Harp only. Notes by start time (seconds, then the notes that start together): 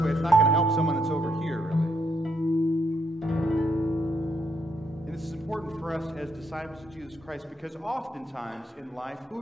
Already playing: E2 B2 C#4
0.31 A2
0.76 E3
1.23 C#4
1.72 E3
2.25 E4
3.22 A1
3.28 E2
3.36 C#3
3.43 A3
3.50 E4
3.57 A4